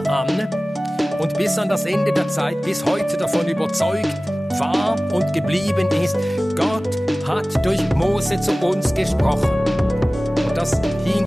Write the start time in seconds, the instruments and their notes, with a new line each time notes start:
0.05 synth keys D3, grand piano E5, closed hi-hat
0.29 synth keys F#3, snare, closed hi-hat
0.41 closed hi-hat
0.52 synth keys A3, grand piano D5, closed hi-hat
0.75 synth keys D4, grand piano F#5, closed hi-hat
0.88 closed hi-hat
0.99 synth keys D5, snare, closed hi-hat
1.11 grand piano D5, closed hi-hat
1.22 synth keys D3, closed hi-hat
1.35 grand piano D5, closed hi-hat
1.46 synth keys F#3, grand piano E5, closed hi-hat
1.54 closed hi-hat
1.61 closed hi-hat
1.69 synth keys A3, grand piano D5
1.82 closed hi-hat
1.93 synth keys D3, grand piano C#5, closed hi-hat
2.16 synth keys F#3, snare, closed hi-hat
2.28 closed hi-hat
2.39 synth keys A3, grand piano B4, closed hi-hat
2.63 synth keys D4, grand piano C#5, open hi-hat
2.75 closed hi-hat
2.86 synth keys D5, snare, closed hi-hat
2.99 grand piano D5, closed hi-hat
3.10 synth keys D3, closed hi-hat
3.22 grand piano E5, closed hi-hat
3.33 synth keys F#3, grand piano D5, snare, closed hi-hat
3.41 closed hi-hat
3.49 closed hi-hat
3.56 synth keys A3, grand piano C#5
3.69 closed hi-hat
3.80 synth keys G2, grand piano E5, closed hi-hat
4.04 synth keys D3, snare, closed hi-hat
4.16 closed hi-hat
4.27 synth keys G3, grand piano D5, closed hi-hat
4.50 synth keys B3, grand piano F#5, closed hi-hat
4.63 closed hi-hat
4.74 synth keys D4, snare, closed hi-hat
4.86 grand piano D5, closed hi-hat
4.97 synth keys G2, closed hi-hat
5.10 grand piano D5, closed hi-hat
5.20 synth keys D3, grand piano E5, closed hi-hat
5.29 closed hi-hat
5.37 closed hi-hat
5.44 synth keys G3, grand piano D5
5.57 closed hi-hat
5.67 synth keys G2, grand piano C#5, closed hi-hat
5.91 synth keys D3, snare, closed hi-hat
6.04 closed hi-hat
6.14 synth keys G3, grand piano B4, closed hi-hat
6.23 closed hi-hat
6.30 closed hi-hat
6.38 synth keys B3, grand piano A4, open hi-hat
6.51 closed hi-hat
6.62 synth keys D4, snare, closed hi-hat
6.74 closed hi-hat
6.85 synth keys G2, grand piano B4, closed hi-hat
6.97 closed hi-hat
7.08 synth keys D3, snare, closed hi-hat
7.15 closed hi-hat
7.21 closed hi-hat
7.26 closed hi-hat
7.32 synth keys G3, grand piano A4
7.44 closed hi-hat
7.55 808-style bass D1, synth keys D3, analog synth pad D3 A3 F#4 A4, grand piano E5, kick, closed hi-hat
7.79 synth keys F#3, snare, closed hi-hat
7.91 808-style bass D1, kick, closed hi-hat
8.02 synth keys A3, grand piano D5, closed hi-hat
8.25 synth keys D4, grand piano F#5, closed hi-hat
8.38 closed hi-hat
8.49 synth keys D5, snare, closed hi-hat
8.61 grand piano D5, closed hi-hat
8.72 synth keys D3, closed hi-hat
8.85 808-style bass D1, grand piano D5, kick, closed hi-hat
8.96 synth keys F#3, grand piano E5, closed hi-hat
9.04 closed hi-hat
9.08 808-style bass D2, closed hi-hat
9.19 808-style bass D1, synth keys A3, grand piano D5, kick
9.32 closed hi-hat
9.43 808-style bass D1, synth keys D3, grand piano C#5, kick, closed hi-hat
9.66 808-style bass E1, synth keys F#3, snare, closed hi-hat
9.78 808-style bass D1, kick, closed hi-hat
9.90 synth keys A3, grand piano B4, closed hi-hat
10.02 808-style bass D1, kick
10.13 synth keys D4, grand piano C#5, open hi-hat
10.25 closed hi-hat
10.36 synth keys D5, snare, closed hi-hat
10.49 grand piano D5, closed hi-hat
10.60 synth keys D3, closed hi-hat
10.72 808-style bass D1, grand piano E5, kick, closed hi-hat
10.83 synth keys F#3, grand piano D5, snare, closed hi-hat
10.91 closed hi-hat
10.99 closed hi-hat
11.07 synth keys A3, grand piano C#5
11.19 closed hi-hat